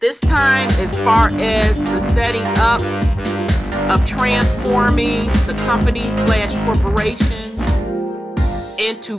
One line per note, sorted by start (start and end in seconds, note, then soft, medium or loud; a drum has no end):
0.22 0.34 G1 loud
0.22 3.91 G4 medium
0.22 3.91 F5 medium
0.22 7.63 A#5 medium
0.22 kick loud
0.22 closed hi-hat medium
0.22 cabasa medium
0.36 0.80 G2 loud
0.36 closed hi-hat soft
0.36 cabasa soft
0.46 snare soft
0.46 closed hi-hat medium
0.46 open hi-hat loud
0.46 cabasa medium
0.59 1.83 G3 medium
0.59 1.83 D4 medium
0.59 1.83 F4 medium
0.59 1.83 A#4 loud
0.59 cabasa soft
0.69 kick loud
0.69 snare loud
0.69 closed hi-hat medium
0.69 cabasa medium
0.82 0.91 G#1 loud
0.82 cabasa soft
0.92 1.27 G2 loud
0.92 1.09 G4 medium
0.92 closed hi-hat medium
0.92 open hi-hat medium
0.92 cabasa loud
1.06 cabasa soft
1.16 1.24 D4 medium
1.16 kick loud
1.16 closed hi-hat medium
1.16 cabasa medium
1.29 1.50 G1 loud
1.29 1.36 D4 medium
1.29 snare soft
1.29 cabasa soft
1.39 open hi-hat medium
1.39 open hi-hat loud
1.39 cabasa medium
1.52 1.73 A#1 loud
1.52 cabasa soft
1.62 kick loud
1.62 snare loud
1.62 closed hi-hat medium
1.62 cabasa soft
1.75 1.97 G1 medium
1.75 1.82 D4 medium
1.75 cabasa soft
1.85 1.98 G3 loud
1.85 1.98 D4 medium
1.85 1.94 D4 medium
1.85 1.98 F4 medium
1.85 1.98 A#4 loud
1.85 closed hi-hat medium
1.85 open hi-hat medium
1.85 cabasa medium
1.99 2.20 G1 loud
1.99 cabasa soft
2.09 kick loud
2.09 closed hi-hat medium
2.09 cabasa medium
2.22 2.67 G2 loud
2.22 cabasa soft
2.32 closed hi-hat medium
2.32 open hi-hat loud
2.32 cabasa loud
2.45 3.69 G3 loud
2.45 3.69 D4 medium
2.45 3.69 F4 medium
2.45 3.69 A#4 loud
2.45 closed hi-hat soft
2.45 cabasa soft
2.55 kick loud
2.55 snare loud
2.55 closed hi-hat medium
2.55 cabasa medium
2.68 2.77 G#1 loud
2.68 cabasa soft
2.79 3.13 G2 loud
2.79 2.95 F4 loud
2.79 closed hi-hat medium
2.79 open hi-hat medium
2.79 cabasa loud
2.92 snare soft
2.92 cabasa soft
3.02 kick loud
3.02 closed hi-hat medium
3.02 cabasa medium
3.15 3.47 G2 loud
3.15 cabasa soft
3.25 3.34 F4 medium
3.25 snare medium
3.25 snare soft
3.25 closed hi-hat medium
3.25 open hi-hat loud
3.25 cabasa medium
3.38 3.45 F4 medium
3.38 snare soft
3.38 cabasa soft
3.48 3.70 G1 loud
3.48 kick loud
3.48 snare loud
3.48 closed hi-hat medium
3.48 cabasa medium
3.61 snare medium
3.61 cabasa soft
3.72 3.93 G1 loud
3.72 3.84 G3 medium
3.72 3.84 D4 medium
3.72 3.84 F4 medium
3.72 3.84 A#4 loud
3.72 closed hi-hat medium
3.72 open hi-hat medium
3.72 cabasa medium
3.84 snare medium
3.84 cabasa soft
3.95 4.06 G#1 loud
3.95 7.63 G#4 medium
3.95 7.63 C5 medium
3.95 kick loud
3.95 closed hi-hat medium
3.95 cabasa medium
4.08 4.53 G#1 loud
4.08 closed hi-hat soft
4.08 cabasa soft
4.18 snare soft
4.18 closed hi-hat medium
4.18 open hi-hat loud
4.18 cabasa medium
4.31 5.55 G#3 medium
4.31 5.55 C4 medium
4.31 5.55 D#4 medium
4.31 5.55 A#4 loud
4.31 cabasa soft
4.41 kick loud
4.41 snare loud
4.41 closed hi-hat medium
4.41 cabasa medium
4.54 4.63 A#1 loud
4.54 cabasa soft
4.65 4.99 G#1 loud
4.65 4.81 G4 medium
4.65 closed hi-hat medium
4.65 open hi-hat loud
4.65 cabasa medium
4.78 cabasa soft
4.88 4.96 D4 medium
4.88 kick loud
4.88 closed hi-hat medium
4.88 cabasa medium
5.00 5.22 G#1 loud
5.00 5.08 D4 medium
5.00 snare medium
5.00 cabasa soft
5.11 open hi-hat loud
5.11 open hi-hat medium
5.11 cabasa medium
5.24 5.46 C2 loud
5.24 cabasa soft
5.34 kick loud
5.34 snare loud
5.34 closed hi-hat medium
5.34 cabasa medium
5.47 5.69 G#1 loud
5.47 cabasa soft
5.58 5.70 G#3 loud
5.58 5.70 C4 medium
5.58 5.70 D#4 medium
5.58 5.70 A#4 loud
5.58 closed hi-hat medium
5.58 open hi-hat medium
5.58 cabasa loud
5.71 5.92 G#1 loud
5.71 cabasa soft
5.81 kick loud
5.81 closed hi-hat medium
5.81 cabasa medium
5.94 6.39 G#1 loud
5.94 cabasa soft
6.04 6.15 C4 medium
6.04 closed hi-hat medium
6.04 open hi-hat loud
6.04 cabasa loud
6.17 7.41 G#3 loud
6.17 6.32 C4 medium
6.17 7.41 C4 medium
6.17 7.41 D#4 medium
6.17 7.41 A#4 loud
6.17 closed hi-hat soft
6.17 cabasa soft
6.27 kick loud
6.27 snare loud
6.27 closed hi-hat medium
6.27 cabasa medium
6.41 6.49 A#1 loud
6.41 cabasa soft
6.51 6.72 G#1 loud
6.51 6.59 C4 medium
6.51 closed hi-hat medium
6.51 open hi-hat medium
6.51 cabasa medium
6.64 6.70 C4 medium
6.64 snare soft
6.64 cabasa soft
6.74 7.08 D#1 medium
6.74 kick loud
6.74 closed hi-hat medium
6.74 cabasa medium
6.87 kick medium
6.87 cabasa soft
6.97 snare medium
6.97 snare soft
6.97 closed hi-hat medium
6.97 open hi-hat loud
6.97 cabasa medium
7.10 snare soft
7.10 cabasa soft
7.20 kick loud
7.20 snare loud
7.20 closed hi-hat medium
7.20 cabasa medium
7.34 snare medium
7.34 cabasa soft
7.44 closed hi-hat medium
7.44 open hi-hat medium
7.44 cabasa medium
7.57 7.65 A#1 loud
7.57 snare medium
7.57 cabasa soft
7.67 7.81 G1 loud
7.67 7.81 G3 medium
7.67 7.81 D4 medium
7.67 7.81 F4 medium
7.67 7.89 F4 medium
7.67 7.81 A#4 medium
7.67 7.89 A#4 medium
7.67 7.89 G5 medium
7.67 kick loud
7.67 snare medium
8.37 8.59 G1 loud
8.37 8.55 G3 medium
8.37 8.55 D4 medium
8.37 8.55 F4 medium
8.37 8.55 A#4 loud
8.37 kick loud
8.37 crash medium